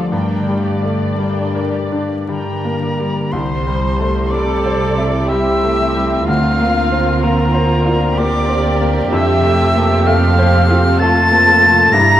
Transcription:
0.00 0.17 D3 soft
0.00 0.15 F3 soft
0.00 0.16 F3 soft
0.00 0.14 G3 soft
0.00 0.10 A3 medium
0.00 0.15 D4 soft
0.00 0.89 D4 soft
0.00 0.11 F4 soft
0.00 0.16 F4 soft
0.00 0.11 A4 soft
0.00 0.14 A4 soft
0.00 0.16 A4 soft
0.00 0.11 D5 medium
0.00 0.12 F5 soft
0.11 3.37 G2 soft
0.11 3.29 G2 soft
0.11 1.04 G2 soft
0.11 1.18 A3 medium
0.11 0.60 D4 soft
0.11 0.60 A#4 soft
0.11 2.82 D5 soft
0.11 0.60 G5 soft
0.39 2.27 D3 soft
0.49 1.04 G3 soft
0.63 2.54 G3 soft
0.63 1.17 G4 soft
0.63 1.17 D5 soft
0.83 1.18 A3 soft
0.90 1.42 D4 soft
1.16 2.15 G2 soft
1.16 2.28 G3 soft
1.16 1.77 G3 soft
1.16 1.72 D4 soft
1.16 1.72 A#4 soft
1.16 1.71 A#4 soft
1.16 1.73 G5 soft
1.44 2.01 D4 soft
1.55 2.14 A#4 soft
1.72 2.28 G4 soft
1.72 3.37 A#4 soft
1.72 2.29 D5 soft
1.92 2.50 D4 soft
2.02 3.38 D4 soft
2.28 3.21 G2 soft
2.28 2.81 D3 soft
2.28 2.85 G3 soft
2.28 2.78 D4 soft
2.28 3.29 A#4 soft
2.28 2.78 G5 soft
2.28 3.33 A#5 medium
2.55 3.07 G3 soft
2.65 3.00 A#3 soft
2.81 3.37 D3 soft
2.81 3.33 G4 soft
2.81 3.34 D5 soft
3.00 3.33 G3 soft
3.08 3.82 G3 soft
3.32 6.23 C2 soft
3.32 6.32 C3 soft
3.32 9.09 C4 soft
3.32 6.24 G4 soft
3.32 4.32 C5 medium
3.32 4.31 C5 medium
3.32 4.33 C6 medium
3.58 6.03 C4 soft
3.67 4.19 G3 soft
3.83 5.79 G3 soft
3.99 4.32 A3 soft
4.08 6.32 E4 soft
4.31 4.84 G3 soft
4.31 5.25 A4 medium
4.31 5.54 C5 soft
4.31 5.29 D5 medium
4.31 5.30 D5 medium
4.31 5.30 D6 medium
4.56 5.29 G4 soft
4.66 5.17 C5 soft
4.81 6.32 E5 soft
4.98 5.49 E4 soft
5.07 7.95 C6 soft
5.29 5.83 G3 soft
5.29 6.28 G4 soft
5.29 6.32 G4 soft
5.29 6.28 E5 medium
5.29 6.27 E6 medium
5.55 7.24 C5 soft
5.63 5.96 A3 soft
5.80 6.32 G3 soft
5.96 6.28 G3 soft
6.04 9.94 C4 soft
6.27 9.08 D2 medium
6.27 9.17 D3 medium
6.27 8.14 F4 medium
6.27 9.09 A#4 soft
6.27 7.21 F5 medium
6.27 7.24 F6 medium
6.54 8.90 D4 soft
6.59 7.10 A#3 soft
6.77 8.66 A#3 soft
6.92 7.23 C4 soft
7.01 9.84 F4 soft
7.22 7.74 A#3 soft
7.22 8.18 A#4 medium
7.22 8.43 C5 soft
7.22 8.20 A#5 medium
7.48 8.18 A#4 soft
7.54 8.05 C5 soft
7.73 11.63 D5 soft
7.86 8.37 F4 soft
7.96 10.79 C6 soft
8.18 8.68 A#3 soft
8.18 11.01 G4 medium
8.18 9.17 A#4 soft
8.18 9.12 D5 medium
8.18 9.13 D5 medium
8.18 8.85 D6 medium
8.44 10.07 C5 soft
8.49 8.81 C4 soft
8.68 9.17 A#3 soft
8.81 9.12 A#3 soft
8.91 9.17 D4 soft
9.12 11.90 F2 medium
9.12 11.98 F2 medium
9.12 11.90 C4 medium
9.12 11.94 A4 medium
9.12 10.05 E5 medium
9.12 10.09 E5 medium
9.12 10.08 E6 medium
9.39 11.70 C3 soft
9.43 9.94 A3 soft
9.75 10.07 A#3 soft
9.85 11.99 F4 soft
10.06 10.58 A3 soft
10.06 11.24 C5 medium
10.06 11.00 F5 medium
10.06 11.02 F5 medium
10.06 11.01 F6 medium
10.32 11.01 A4 soft
10.39 10.89 C5 soft
10.55 11.98 F5 medium
10.70 11.20 F4 soft
10.80 11.98 C6 soft
10.99 11.51 A3 medium
10.99 11.92 F4 medium
10.99 11.98 A4 soft
10.99 11.92 A5 medium
10.99 11.94 A6 loud
11.04 11.95 A5 medium
11.26 11.98 C5 medium
11.32 11.63 A#3 soft
11.49 11.98 A3 medium
11.62 11.93 A3 soft
11.71 11.98 C3 soft
11.93 12.19 G2 medium
11.93 12.19 G3 medium
11.93 12.19 E4 medium
11.93 12.19 G4 medium
11.93 12.19 A#5 medium
11.93 12.19 A#5 loud
11.93 12.19 A#6 loud

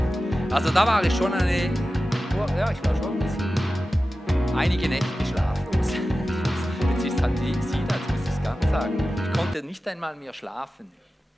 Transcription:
0.00 0.95 F#3 medium
0.00 0.96 G#3 medium
0.00 0.96 B3 medium
0.00 0.97 D#4 medium
0.14 closed hi-hat soft
0.32 0.43 E1 medium
0.50 0.94 E2 medium
0.50 closed hi-hat soft
0.67 snare loud
0.67 closed hi-hat medium
0.86 closed hi-hat soft
1.02 2.76 F#3 medium
1.02 2.77 A#3 medium
1.02 2.77 B3 medium
1.02 2.78 C#4 loud
1.02 kick medium
1.02 closed hi-hat medium
1.22 closed hi-hat soft
1.40 1.84 G#1 medium
1.40 kick loud
1.40 closed hi-hat medium
1.59 closed hi-hat soft
1.76 closed hi-hat medium
1.95 2.06 G#1 medium
1.95 closed hi-hat soft
2.12 snare loud
2.12 closed hi-hat medium
2.30 2.42 G#1 medium
2.30 closed hi-hat soft
2.48 2.72 F#1 medium
2.48 closed hi-hat medium
2.67 closed hi-hat soft
2.83 2.96 F#1 medium
2.83 4.21 E3 medium
2.83 4.21 G#3 medium
2.83 4.22 A#3 medium
2.83 4.23 D#4 medium
2.83 kick loud
2.83 closed hi-hat medium
3.03 closed hi-hat soft
3.20 3.32 F#1 medium
3.39 3.82 F#2 medium
3.39 closed hi-hat soft
3.57 snare loud
3.57 closed hi-hat medium
3.75 closed hi-hat soft
3.93 kick loud
3.93 closed hi-hat medium
4.12 closed hi-hat soft
4.27 4.73 B1 medium
4.27 5.65 F#3 medium
4.27 5.66 A#3 medium
4.27 5.66 C#4 medium
4.27 5.67 D#4 medium
4.27 kick loud
4.27 closed hi-hat medium
4.48 closed hi-hat soft
4.65 kick loud
4.65 closed hi-hat medium
4.83 4.95 B1 medium
4.83 closed hi-hat soft
5.01 snare loud
5.01 closed hi-hat medium
5.20 5.31 B1 medium
5.20 closed hi-hat soft
5.37 5.61 F#1 medium
5.37 kick medium
5.37 closed hi-hat medium
5.56 closed hi-hat soft
5.72 5.85 E1 loud
5.72 6.74 F#3 medium
5.72 6.74 G#3 medium
5.72 6.75 B3 medium
5.72 6.75 D#4 medium
5.72 kick loud
5.72 closed hi-hat medium
5.92 closed hi-hat soft
6.10 6.21 E1 medium
6.28 6.72 E2 medium
6.28 closed hi-hat soft
6.45 snare loud
6.45 closed hi-hat medium
6.64 closed hi-hat soft
6.80 8.54 F#3 medium
6.80 8.55 A#3 medium
6.80 8.55 B3 medium
6.80 8.56 C#4 loud
6.80 kick loud
6.80 closed hi-hat medium
7.00 closed hi-hat soft
7.18 7.62 G#1 medium
7.18 kick loud
7.18 closed hi-hat medium
7.37 closed hi-hat soft
7.54 closed hi-hat medium
7.73 7.84 G#1 medium
7.73 closed hi-hat soft
7.90 snare loud
7.90 closed hi-hat medium
8.08 8.20 G#1 medium
8.08 closed hi-hat soft
8.26 8.50 F#1 medium
8.26 closed hi-hat medium
8.45 closed hi-hat soft
8.60 8.74 F#1 loud
8.60 9.54 E3 medium
8.60 9.54 G#3 medium
8.60 9.54 A#3 medium
8.60 9.54 D#4 medium
8.60 kick loud
8.60 closed hi-hat medium
8.81 closed hi-hat soft
8.99 9.11 F#1 medium
9.17 9.54 F#2 medium
9.17 closed hi-hat soft
9.35 snare loud
9.35 closed hi-hat medium

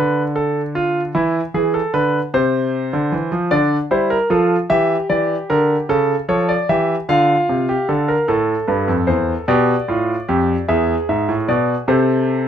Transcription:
0.00 1.11 D3 medium
0.00 0.21 B4 medium
0.36 0.60 A4 medium
0.75 1.00 F4 medium
1.15 1.39 E3 medium
1.15 1.39 E4 medium
1.54 1.79 E3 medium
1.54 1.73 G#4 medium
1.74 1.93 A4 medium
1.94 2.18 D3 medium
1.94 2.18 B4 medium
2.34 2.91 C3 medium
2.34 3.48 C5 medium
2.93 3.12 D3 medium
3.12 3.31 E3 medium
3.32 3.51 F3 medium
3.51 3.76 D3 medium
3.51 3.76 D4 medium
3.51 3.76 D5 medium
3.91 4.15 G3 medium
3.91 4.15 E4 medium
3.91 4.10 C5 medium
4.10 4.30 A#4 medium
4.30 4.55 F3 medium
4.30 4.55 F4 medium
4.30 4.55 A4 medium
4.70 4.95 E3 medium
4.70 5.86 G4 medium
4.70 4.95 E5 medium
5.10 5.34 E3 medium
5.10 5.34 D5 medium
5.50 5.75 D3 medium
5.50 5.74 A#4 medium
5.89 6.14 C#3 medium
5.89 6.14 A4 medium
6.28 6.53 F3 medium
6.28 6.53 A4 medium
6.28 6.48 C#5 medium
6.49 6.68 D5 medium
6.69 6.94 E3 medium
6.69 6.94 G4 medium
6.69 6.94 E5 medium
7.09 7.34 D3 medium
7.09 7.67 F4 medium
7.09 8.25 F5 medium
7.49 7.74 C3 medium
7.69 7.88 G4 medium
7.89 8.14 D3 medium
7.89 8.08 A4 medium
8.08 8.28 A#4 medium
8.28 8.53 A2 medium
8.28 9.45 A4 medium
8.68 8.88 G2 medium
8.68 8.93 B4 medium
8.88 9.08 F2 medium
9.07 9.33 E2 medium
9.07 9.33 C5 medium
9.48 9.73 B2 medium
9.48 9.73 G4 medium
9.48 10.65 D5 medium
9.88 10.14 A2 medium
9.88 10.13 F4 medium
10.28 10.54 F2 medium
10.28 10.54 G4 medium
10.68 10.94 E2 medium
10.68 11.85 G#4 medium
10.68 10.94 E5 medium
11.09 11.29 G#2 medium
11.09 11.34 E5 medium
11.29 11.48 A2 medium
11.48 11.74 B2 medium
11.48 11.73 D5 medium
11.88 12.48 C3 medium
11.88 12.48 A4 medium
11.88 12.47 C5 medium

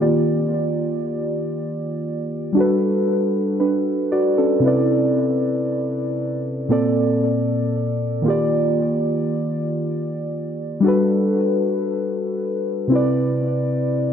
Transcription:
0.00 2.50 D#3 medium
0.00 2.51 A#3 medium
0.00 2.52 F4 medium
0.00 2.53 G4 medium
0.00 2.54 D5 medium
2.53 4.57 G3 medium
2.53 3.57 D4 medium
2.53 3.58 F#4 medium
2.58 3.59 A4 medium
2.58 3.59 B4 medium
3.60 4.09 D4 medium
3.60 4.09 B4 medium
4.12 4.37 F#4 medium
4.12 4.36 D5 medium
4.38 4.87 C#4 medium
4.38 4.87 A4 medium
4.60 6.64 C3 medium
4.60 6.65 C4 medium
4.60 6.66 E4 medium
4.66 6.67 B4 medium
4.66 6.68 D5 medium
6.68 8.24 A#2 medium
6.68 8.22 A#3 medium
6.68 8.25 C4 medium
6.68 8.26 A4 medium
6.68 8.26 D5 medium
8.22 10.78 D#3 medium
8.22 10.79 A#3 medium
8.22 10.80 F4 medium
8.28 10.81 G4 medium
8.28 10.82 D5 medium
10.80 12.85 G3 medium
10.80 12.86 D4 medium
10.80 12.87 F#4 medium
10.86 12.88 A4 medium
10.86 12.89 B4 medium
12.88 14.12 C3 medium
12.88 14.12 C4 medium
12.88 14.12 E4 medium
12.93 14.12 B4 medium
12.93 14.12 D5 medium

